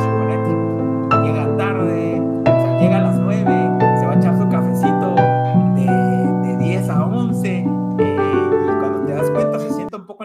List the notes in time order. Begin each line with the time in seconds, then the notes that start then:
Already playing: A2 C4 C5 C6
0.13 A3
0.46 E3
0.79 C4
1.11 A2 E5 E6
1.46 A3
1.79 E3
2.13 C4
2.46 B2 E4 E5
2.81 F#3
3.14 B3
3.46 D4 F#4 F#5
3.80 B2 A4 A5
4.15 F#3
4.50 B3
4.83 D4 G4 G5
5.17 B2 B4 G5
5.54 F#3
5.88 B3 F#4 F#5
6.24 D4
6.59 B2
6.95 F#3
7.29 B3
7.65 D4
7.99 G2 A4
8.17 G4
8.33 D4 F#4
8.52 A4
8.68 A3 G4
9.03 D3
9.19 B4
9.35 A3 D5
9.70 D4